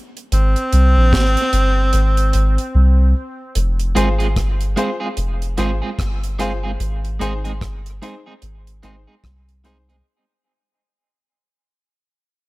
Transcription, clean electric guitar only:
3.95 4.07 G#3 medium
3.95 4.08 C4 medium
3.95 4.08 F4 loud
3.95 4.08 G#4 medium
4.19 4.27 G#3 medium
4.19 4.26 C4 soft
4.19 4.26 F4 medium
4.19 4.26 G#4 medium
4.76 4.88 G#3 medium
4.76 4.89 C4 medium
4.76 4.89 F4 medium
4.76 4.89 G#4 medium
5.00 5.08 G#3 soft
5.00 5.08 C4 medium
5.00 5.07 F4 medium
5.00 5.07 G#4 medium
5.58 5.70 G#3 medium
5.58 5.70 C4 medium
5.58 5.70 F4 loud
5.58 5.71 G#4 medium
5.82 5.89 G#3 soft
5.82 5.89 C4 medium
5.82 5.89 F4 medium
5.82 5.88 G#4 medium
6.39 6.51 G#3 medium
6.39 6.51 C4 medium
6.39 6.51 F4 loud
6.39 6.52 G#4 medium
6.64 6.71 G#3 soft
6.64 6.71 C4 soft
6.64 6.70 F4 medium
6.64 6.70 G#4 medium
7.19 7.32 G#3 medium
7.19 7.32 C4 medium
7.19 7.32 D#4 medium
7.19 7.33 G#4 medium
7.44 7.52 G#3 medium
7.44 7.51 C4 soft
7.44 7.51 D#4 medium
7.44 7.51 G#4 medium
8.02 8.13 G#3 medium
8.02 8.14 C4 medium
8.02 8.14 D#4 medium
8.02 8.14 G#4 medium
8.26 8.33 G#3 soft
8.26 8.33 C4 medium
8.26 8.33 D#4 medium
8.26 8.32 G#4 medium
8.83 8.95 G#3 medium
8.83 8.95 C4 medium
8.83 8.95 D#4 medium
8.83 8.95 G#4 medium
9.07 9.14 G#3 medium
9.07 9.14 C4 medium
9.07 9.14 D#4 soft
9.07 9.14 G#4 medium
9.64 9.76 G#3 medium
9.64 9.76 C4 medium
9.64 9.76 D#4 medium
9.64 9.77 G#4 medium
9.89 9.96 G#3 medium
9.89 9.95 C4 medium
9.89 9.95 D#4 medium
9.89 9.95 G#4 medium

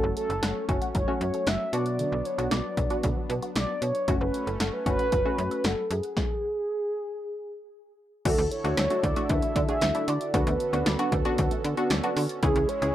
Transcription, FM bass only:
0.03 0.14 F#1 loud
0.30 0.40 F#1 loud
0.43 0.53 F#1 loud
0.69 0.79 F#1 loud
0.95 1.05 F#1 medium
1.21 1.31 F#2 loud
1.47 1.57 F#1 loud
1.73 2.04 B2 loud
2.12 2.23 B1 medium
2.38 2.49 B1 medium
2.51 2.62 B1 loud
2.77 2.88 B1 medium
3.04 3.14 B1 loud
3.30 3.40 B2 loud
3.56 3.66 B1 loud
3.82 3.92 B2 medium
4.08 4.18 F#1 loud
4.21 4.31 F#1 loud
4.47 4.58 F#1 loud
4.60 4.71 F#1 loud
4.86 4.97 F#1 medium
5.12 5.23 F#1 medium
5.38 5.49 F#2 loud
5.64 5.75 F#1 loud
5.91 6.01 F#2 loud
8.25 8.36 D2 loud
8.38 8.49 D2 loud
8.64 8.75 D2 loud
8.78 8.88 D2 loud
9.03 9.14 D2 loud
9.30 9.40 D2 loud
9.56 9.66 D3 loud
9.82 9.92 D2 loud
10.08 10.18 D3 loud
10.34 10.44 D2 loud
10.47 10.57 D2 loud
10.73 10.84 D2 loud
10.86 10.97 D2 loud
11.12 11.23 D2 loud
11.38 11.49 D2 loud
11.64 11.75 D3 loud
11.90 12.01 D2 loud
12.17 12.27 D3 loud
12.43 12.53 C#2 loud
12.56 12.66 C#2 loud
12.82 12.92 C#2 loud

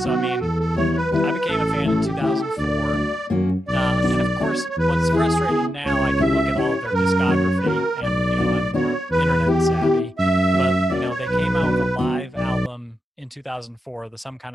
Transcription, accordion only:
0.07 0.39 F#4 medium
0.41 0.58 A4 medium
0.60 0.75 A4 medium
0.76 0.96 C#5 medium
0.97 1.10 B4 medium
1.12 1.49 B4 medium
1.49 1.82 A4 loud
1.86 2.04 A4 medium
2.05 2.20 G4 medium
2.21 2.41 G4 medium
2.41 2.56 A4 medium
2.58 3.27 D5 medium
3.68 4.43 D5 medium
4.41 4.68 C#5 medium
4.70 4.76 C#5 medium
4.79 5.15 B4 medium
5.15 5.65 G#4 loud
5.86 6.22 C#5 loud
6.21 6.58 E5 loud
6.58 6.86 C#5 medium
6.84 6.93 B4 medium
6.94 7.31 A#4 loud
7.30 7.58 C#5 medium
7.58 7.66 B4 medium
7.66 8.00 A#4 medium
8.03 8.71 D5 medium
8.75 9.08 C#5 medium
9.11 9.48 B4 loud
9.48 9.99 G4 medium
10.18 10.92 E5 loud
10.90 11.08 D5 medium
11.10 11.27 C#5 medium
11.26 11.95 B4 medium
12.36 12.66 D5 medium

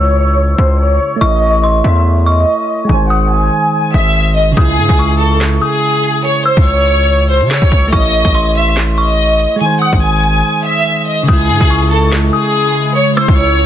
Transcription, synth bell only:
0.00 1.17 E6 medium
1.21 1.61 C#6 loud
1.64 2.23 C6 medium
2.26 2.86 C#6 medium
3.10 4.53 D#6 medium
4.57 4.97 D#6 medium
4.99 5.58 C#6 medium
5.62 6.21 D#6 medium
6.46 7.89 E6 loud
7.92 8.32 C#6 loud
8.35 8.94 C6 medium
8.98 9.57 C#6 medium
9.82 11.24 D#6 medium
11.29 11.68 D#6 loud
11.70 12.30 C#6 medium
12.33 12.92 D#6 medium
13.17 13.66 E6 loud

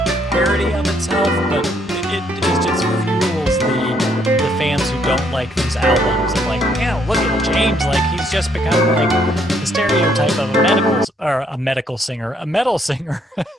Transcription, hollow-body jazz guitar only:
0.09 0.32 D5 medium
0.34 0.47 C5 medium
0.49 0.72 B4 medium
0.74 0.88 D4 soft
0.88 1.11 F4 medium
1.12 1.25 A4 medium
1.27 1.50 B4 medium
1.51 1.65 A4 medium
1.65 1.89 G4 medium
1.90 2.03 F4 medium
2.04 2.28 F#4 medium
2.29 2.43 G4 medium
2.44 2.68 A4 medium
2.68 2.81 G4 medium
2.83 3.07 F#4 medium
3.07 3.22 A4 medium
3.22 3.46 B4 medium
3.46 3.83 C5 medium
4.26 4.39 C4 medium
4.26 4.39 C5 medium
4.40 4.76 A3 medium
4.40 4.76 A4 medium
4.80 5.40 B3 medium
4.80 5.40 B4 medium
5.83 5.96 C4 medium
5.83 5.96 C5 medium
5.99 6.34 A3 medium
5.99 6.34 A4 medium
6.37 6.97 B3 medium
6.37 6.97 B4 medium
7.55 7.79 E5 medium
7.81 7.93 F#5 medium
7.95 8.19 A5 loud
8.19 8.34 F#5 medium
8.34 8.58 F5 medium
8.58 8.71 A4 medium
8.74 8.97 C5 medium
8.97 9.10 F5 medium
9.11 9.36 F#5 loud
9.36 9.51 F5 loud
9.51 9.74 D5 medium
9.75 9.89 C#5 medium
9.90 10.02 C5 medium
10.03 10.15 C#5 loud
10.16 10.29 C5 medium
10.29 10.53 B4 medium
10.54 10.67 C5 medium
10.68 11.05 C#5 medium

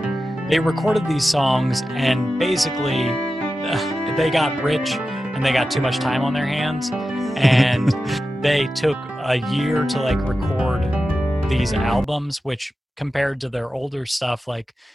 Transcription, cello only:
0.04 0.37 G3 medium
0.38 0.57 F#3 medium
0.55 1.22 E3 medium
1.39 1.86 G3 medium
1.90 2.41 B3 medium
2.40 2.56 D4 medium
2.57 2.92 D4 medium
2.90 3.43 E4 medium
3.41 3.57 D4 medium
3.57 3.92 D4 medium
3.91 4.40 E4 medium
4.41 4.60 D4 medium
4.59 4.93 C4 medium
4.92 5.11 A3 medium
5.09 5.39 G3 medium
5.38 5.43 C4 medium
5.42 5.57 B3 medium
5.58 5.69 D4 medium
5.70 5.80 D4 medium
5.80 5.91 D4 medium
5.91 6.10 C4 medium
6.09 6.44 B3 medium
6.42 6.60 G3 medium
6.59 6.93 B3 medium
6.92 7.08 A3 medium
7.08 7.27 B3 medium
7.25 7.43 A3 medium
7.42 7.71 G3 medium
7.72 7.91 G3 medium
7.72 7.77 A3 soft
7.91 8.10 A3 medium
8.09 8.59 G3 medium
9.44 9.59 G3 medium
9.60 9.95 B3 medium
9.93 10.11 A3 medium
10.10 10.21 G3 medium
10.21 10.32 G3 medium
10.32 10.44 G3 medium
10.43 10.62 D3 medium
10.60 10.94 F#3 medium
10.92 11.11 E3 medium
11.10 11.61 D3 medium
11.60 11.95 A3 medium
11.94 12.04 G3 medium

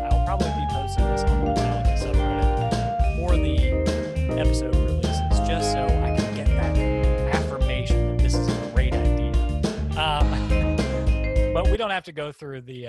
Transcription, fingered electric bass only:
0.11 0.24 A#1 medium
0.26 0.39 C2 medium
0.40 0.71 D2 medium
0.70 0.95 F#1 medium
0.98 1.29 G1 loud
1.27 1.52 D2 medium
1.57 1.81 A#1 medium
1.85 2.10 G1 medium
2.14 2.51 G1 medium
2.57 2.70 A#1 medium
2.71 2.84 A#1 medium
3.00 3.12 C#2 medium
3.15 3.27 D2 medium
3.29 3.97 D#2 loud
4.16 4.30 D#2 medium
4.30 4.55 A#1 medium
4.73 4.86 D2 medium
4.89 5.01 D#2 medium
5.02 5.27 D#2 medium
5.31 5.81 G#1 loud
5.89 6.14 D#2 medium
6.18 6.42 G#2 medium
6.46 6.71 D#2 medium
6.75 7.13 C2 loud
7.18 7.31 C2 medium
7.32 7.45 D#2 medium
7.61 7.74 G#1 medium
7.76 7.88 A1 medium
7.90 8.58 A#1 loud
8.77 8.89 D2 loud
8.91 9.04 D2 medium
9.05 9.18 A#1 loud
9.20 9.32 C2 medium
9.49 9.61 D2 medium
9.78 9.90 D2 medium
9.93 10.05 F#1 medium
10.06 10.19 G1 medium
10.20 10.46 G#1 loud
10.49 10.75 D#2 medium
10.79 11.04 C2 medium
11.07 11.32 G#1 medium
11.36 11.74 G#1 medium

